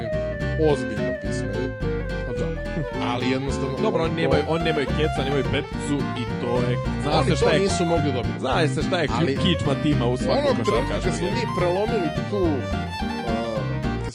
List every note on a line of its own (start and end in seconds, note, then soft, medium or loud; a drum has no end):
0.03 0.33 D#5 medium
0.03 0.07 E5 medium
0.12 0.36 A#1 medium
0.12 0.32 D#3 medium
0.12 0.32 G3 medium
0.12 0.32 A#3 medium
0.12 0.32 D4 medium
0.12 0.32 G4 medium
0.32 0.58 D5 medium
0.39 0.64 C2 medium
0.39 0.51 D#3 medium
0.39 0.51 G3 medium
0.39 0.51 A#3 medium
0.39 0.52 D4 medium
0.39 0.52 G4 medium
0.61 1.00 C5 medium
0.67 1.12 D2 medium
0.67 0.87 D3 medium
0.67 0.88 A3 medium
0.67 0.88 C4 medium
0.67 0.88 F#4 medium
0.67 0.88 A4 medium
0.96 1.07 D3 medium
0.96 1.07 A3 medium
0.96 1.07 C4 medium
0.96 1.07 F#4 medium
0.96 1.07 A4 medium
0.96 1.16 D#5 medium
1.15 1.45 D5 medium
1.24 1.69 A1 medium
1.24 1.44 D3 medium
1.24 1.44 A3 medium
1.24 1.44 C4 medium
1.24 1.44 F#4 medium
1.24 1.44 A4 medium
1.44 1.85 C5 medium
1.53 1.63 D3 medium
1.53 1.64 A3 medium
1.53 1.64 C4 medium
1.53 1.64 F#4 medium
1.53 1.64 A4 medium
1.80 2.25 G1 medium
1.80 2.00 D3 medium
1.80 2.00 F3 medium
1.80 2.00 A#3 medium
1.80 2.00 D4 medium
1.80 2.00 G4 medium
1.80 2.01 A#4 medium
2.00 2.05 C#5 medium
2.04 2.30 C5 medium
2.09 2.19 D3 medium
2.09 2.20 F3 medium
2.09 2.19 A#3 medium
2.09 2.20 D4 medium
2.09 2.20 G4 medium
2.28 2.55 B4 medium
2.35 2.81 E1 medium
2.35 2.56 E3 medium
2.35 2.55 B3 medium
2.35 2.56 D4 medium
2.35 2.56 G#4 medium
2.55 3.06 D5 medium
2.65 2.75 E3 medium
2.65 2.75 B3 medium
2.65 2.76 D4 medium
2.65 2.76 G#4 medium
2.82 2.89 B4 medium
2.88 3.36 A1 medium
2.88 2.96 A#4 medium
2.93 3.12 D#3 medium
2.93 3.12 G3 medium
2.93 3.12 C4 medium
2.93 3.12 G4 medium
2.93 3.12 A4 medium
3.10 3.20 G4 medium
3.20 3.31 D#3 medium
3.20 3.31 G3 medium
3.20 3.31 C4 medium
3.20 3.50 G4 medium
3.20 3.31 G4 medium
3.20 3.32 A4 medium
3.47 3.92 D2 medium
3.47 3.68 D3 medium
3.47 3.68 A3 medium
3.47 3.68 C4 medium
3.47 3.68 F#4 medium
3.47 3.68 A4 medium
3.47 4.04 C5 medium
3.77 3.87 D3 medium
3.77 3.87 A3 medium
3.77 3.87 C4 medium
3.77 3.88 F#4 medium
3.77 3.88 A4 medium
4.03 4.31 G2 medium
4.03 4.23 D3 medium
4.03 4.23 F3 medium
4.03 4.24 A#3 medium
4.03 4.24 D4 medium
4.03 4.24 G4 medium
4.31 4.59 F2 medium
4.31 4.42 D3 medium
4.31 4.42 F3 medium
4.31 4.42 A#3 medium
4.31 4.43 D4 loud
4.31 4.43 G4 medium
4.31 4.47 G5 medium
4.48 4.61 E5 medium
4.60 4.86 D2 medium
4.60 4.79 D3 medium
4.60 4.79 F3 medium
4.60 4.79 A#3 medium
4.60 4.79 D4 medium
4.60 4.79 G4 medium
4.60 4.77 F5 medium
4.76 4.90 A4 medium
4.87 5.14 C2 medium
4.87 4.99 D3 medium
4.87 4.99 F3 medium
4.87 4.99 A#3 medium
4.87 4.99 D4 medium
4.87 4.99 G4 medium
4.87 5.05 D5 medium
5.03 5.17 F5 medium
5.15 5.43 A#1 medium
5.15 5.35 D3 medium
5.15 5.35 F3 medium
5.15 5.35 A#3 medium
5.15 5.35 D4 medium
5.15 5.36 G4 medium
5.15 5.33 G5 medium
5.31 5.46 D5 medium
5.43 5.59 A1 medium
5.43 5.55 D3 medium
5.43 5.55 F3 medium
5.43 5.55 A#3 medium
5.43 5.55 D4 medium
5.43 5.55 G4 medium
5.43 5.55 A#4 medium
5.54 5.65 G4 medium
5.60 5.73 A4 medium
5.60 muted upright bass stroke soft
5.71 5.98 G1 medium
5.71 5.91 D3 medium
5.71 5.91 F3 medium
5.71 5.92 A#3 medium
5.71 5.92 D4 medium
5.71 5.91 G4 medium
5.71 5.88 A#4 medium
5.89 6.01 D4 soft
5.99 6.26 A1 medium
5.99 6.10 D3 medium
5.99 6.10 F3 medium
5.99 6.11 A#3 medium
5.99 6.11 D4 medium
5.99 6.17 F4 medium
5.99 6.11 G4 medium
6.15 6.28 A4 medium
6.27 6.54 G1 medium
6.27 6.47 D3 medium
6.27 6.48 F3 medium
6.27 6.48 A#3 medium
6.27 6.48 D4 medium
6.27 6.48 G4 medium
6.27 6.43 A#4 medium
6.43 6.57 C5 medium
6.55 6.83 C2 medium
6.55 6.67 D3 medium
6.55 6.67 F3 medium
6.55 6.67 A#3 medium
6.55 6.67 D4 medium
6.55 6.67 G4 loud
6.55 6.72 D5 medium
6.72 6.86 C5 medium
6.84 7.10 A#1 medium
6.84 7.03 D3 medium
6.84 7.03 F3 medium
6.84 7.04 A#3 medium
6.84 7.04 D4 medium
6.84 7.04 G4 medium
6.84 7.01 A#4 medium
7.02 7.08 G4 medium
7.11 7.39 C2 medium
7.11 7.23 D3 medium
7.11 7.23 F3 medium
7.11 7.23 A#3 medium
7.11 7.23 D4 medium
7.11 7.23 G4 medium
7.11 7.28 C5 medium
7.29 7.42 C#5 medium
7.40 7.67 D2 medium
7.40 7.59 D3 medium
7.40 7.59 F3 medium
7.40 7.59 A#3 medium
7.40 7.59 D4 medium
7.40 7.60 G4 medium
7.40 7.71 D5 medium
7.67 7.95 F2 medium
7.67 7.79 D3 medium
7.67 7.79 F3 medium
7.67 7.79 A#3 medium
7.67 7.79 D4 medium
7.67 7.79 G4 medium
7.67 7.97 F5 medium
7.96 8.23 G2 medium
7.96 8.15 D3 medium
7.96 8.15 F3 medium
7.96 8.15 A#3 medium
7.96 8.15 D4 medium
7.96 8.15 G4 medium
8.23 8.51 A2 medium
8.23 8.34 D3 medium
8.23 8.34 F3 medium
8.23 8.34 A#3 medium
8.23 8.35 D4 medium
8.23 8.35 G4 medium
8.51 8.79 C3 medium
8.51 8.71 C3 medium
8.51 8.71 G3 medium
8.51 8.71 A#3 medium
8.51 8.71 D#4 medium
8.51 8.71 G4 medium
8.80 9.07 A#2 medium
8.80 8.91 C3 medium
8.80 8.91 G3 medium
8.80 8.91 A#3 medium
8.80 8.91 D#4 medium
8.80 8.92 G4 loud
9.08 9.35 G2 medium
9.08 9.27 C3 medium
9.08 9.27 G3 medium
9.08 9.27 A#3 medium
9.08 9.27 D#4 medium
9.08 9.27 G4 medium
9.35 9.62 F2 medium
9.35 9.46 C3 medium
9.35 9.46 G3 medium
9.35 9.46 A#3 medium
9.35 9.47 D#4 medium
9.35 9.47 G4 medium
9.35 9.55 C5 medium
9.53 9.66 C#5 medium
9.63 9.90 D#2 medium
9.63 9.83 C3 medium
9.63 9.83 G3 medium
9.63 9.83 A#3 medium
9.63 9.83 D#4 medium
9.63 9.83 G4 medium
9.63 9.94 D5 medium
9.91 10.18 C2 medium
9.91 10.02 C3 medium
9.91 10.02 G3 medium
9.91 10.02 A#3 medium
9.91 10.03 D#4 medium
9.91 10.03 G4 medium
9.91 10.20 D#5 medium
10.19 10.46 A#1 medium
10.19 10.38 C3 medium
10.19 10.39 G3 medium
10.19 10.39 A#3 medium
10.19 10.39 D#4 medium
10.19 10.39 G4 medium
10.47 10.74 A1 medium
10.47 10.58 C3 medium
10.47 10.58 G3 medium
10.47 10.59 A#3 medium
10.47 10.59 D#4 medium
10.47 10.59 G4 medium
10.64 10.77 C6 loud
10.74 11.02 G1 medium
10.74 10.94 D3 medium
10.74 10.94 F3 medium
10.74 10.94 A#3 medium
10.74 10.94 D4 medium
10.74 10.95 G4 medium
10.74 10.92 A#5 medium
10.92 11.04 D5 medium
11.02 11.29 A1 medium
11.02 11.14 D3 medium
11.02 11.14 F3 medium
11.02 11.15 A#3 medium
11.02 11.14 D4 medium
11.02 11.14 G4 loud
11.02 11.19 F5 medium
11.19 11.33 A5 medium
11.30 11.58 A#1 medium
11.30 11.50 D3 medium
11.30 11.50 F3 medium
11.30 11.51 A#3 medium
11.30 11.51 D4 medium
11.30 11.51 G4 medium
11.30 11.49 A#5 medium
11.48 11.62 C6 loud
11.58 11.85 F2 medium
11.58 11.70 D3 medium
11.58 11.70 F3 medium
11.58 11.70 A#3 medium
11.58 11.70 D4 medium
11.58 11.70 G4 medium
11.58 11.78 A5 medium
11.77 11.90 G5 medium
11.86 12.14 D2 medium
11.86 12.07 D3 medium
11.86 12.07 F3 medium
11.86 12.07 A#3 medium
11.86 12.07 D4 medium
11.86 12.07 G4 medium
11.86 12.06 F5 medium
12.05 12.17 D#5 medium
12.15 12.42 A2 medium
12.15 12.26 D3 medium
12.15 12.27 F3 loud
12.15 12.27 A#3 medium
12.15 12.27 D4 medium
12.15 12.27 G4 medium
12.15 12.31 D5 medium
12.32 12.46 C5 medium
12.43 12.70 G2 medium
12.43 12.63 D3 medium
12.43 12.63 F3 medium
12.43 12.63 A#3 medium
12.43 12.63 D4 medium
12.43 12.63 G4 medium
12.43 12.59 A#4 medium
12.60 12.74 D5 medium
12.71 12.98 F2 medium
12.71 12.82 D3 medium
12.71 12.82 F3 medium
12.71 12.83 A#3 medium
12.71 12.83 D4 medium
12.71 12.83 G4 medium
12.71 12.88 F5 medium
12.89 13.01 A5 loud
12.99 13.26 D#2 medium
12.99 13.19 D#3 medium
12.99 13.19 G3 medium
12.99 13.19 A#3 medium
12.99 13.19 D4 medium
12.99 13.20 G4 medium
12.99 13.11 G5 medium
13.09 13.20 A5 loud
13.18 13.28 G5 medium
13.27 13.54 D2 medium
13.27 13.38 D#3 medium
13.27 13.38 G3 medium
13.27 13.39 A#3 medium
13.27 13.39 D4 loud
13.27 13.39 G4 loud
13.27 13.45 F5 medium
13.44 13.57 D5 medium
13.55 13.82 C2 medium
13.55 13.74 D#3 medium
13.55 13.75 G3 medium
13.55 13.75 A#3 medium
13.55 13.75 D4 medium
13.55 13.75 G4 medium
13.55 13.71 C5 medium
13.72 13.85 D#4 medium
13.83 14.09 A#1 medium
13.83 13.94 D#3 medium
13.83 13.94 G3 medium
13.83 13.94 A#3 medium
13.83 13.94 D4 medium
13.83 14.01 G4 medium
13.83 13.95 G4 medium
14.00 14.09 A#4 loud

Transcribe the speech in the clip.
im ozbiljno pismeni, Al džaba. ali jednostavno Dobro, oni to- nemaju, oni nemaju keca, nemaju peticu i to je... Zna Oni se šta to je, nisu mogli dobiti. Zna se šta je Ali- kičma tima u svakog onog trenutka kad smo mi prelomili tu uh, kad